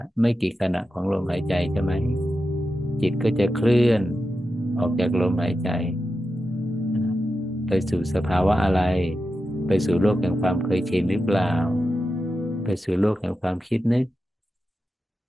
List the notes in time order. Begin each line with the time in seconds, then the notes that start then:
0.59 E2 D3 G4
2.27 B2 A3 D4
3.95 A2 E3 B3
5.63 B2 A3 D4
7.30 E2 D3 G4
8.98 B2 A3 D4
10.66 A2 E3 B3
12.34 B2 A3 D4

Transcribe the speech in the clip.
ไม่กี่ขณะของลมหายใจใช่ไหมจิตก็จะเคลื่อนออกจากลมหายใจไปสู่สภาวะอะไรไปสู่โลกแห่งความเคยชินหรือเปล่าไปสู่โลกแห่งความคิดนึก